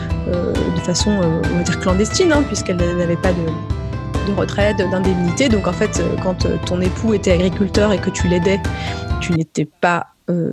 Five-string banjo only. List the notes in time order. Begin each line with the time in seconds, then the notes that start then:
Already playing: G4
0.10 E4
0.33 G4
0.55 B4
0.78 E5
1.00 B4
1.22 G4
1.45 E4
1.68 G4
1.90 E4
2.34 D5
2.57 E5
2.80 D5
3.25 E4
3.47 F4
3.70 E4
3.93 C5
4.15 D5
4.37 E5
4.61 D5
4.82 C5
5.05 E4
5.27 C5
5.50 A4
5.73 B4
5.96 C5
6.18 A5
6.41 C5
6.63 B5
6.86 A4
7.08 B4
7.30 G4
7.52 B4
7.74 E5
7.97 G5
8.19 E5
8.43 B4
8.65 G4
8.87 B4
9.10 F4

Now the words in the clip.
de façon, on va dire, clandestine, hein, puisqu'elles n'avaient pas de retraite, d'indemnité. Donc, en fait, quand ton époux était agriculteur et que tu l'aidais, tu n'étais pas